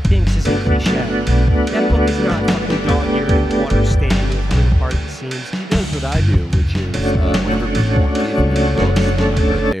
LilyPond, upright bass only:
\new Staff \with { instrumentName = "Upright bass" } { \clef bass \time 4/4 \key g \lydian \tempo 4 = 74 g,,8 g,,4 b,,16 r8 d,8 g,,4~ g,,16~ | g,,8 g,,4 b,,16 r16 d,16 r8. d,8 g,,16 d,16 | fis,,8 fis,,4 a,,16 r8 cis,8 fis,,4~ fis,,16 | }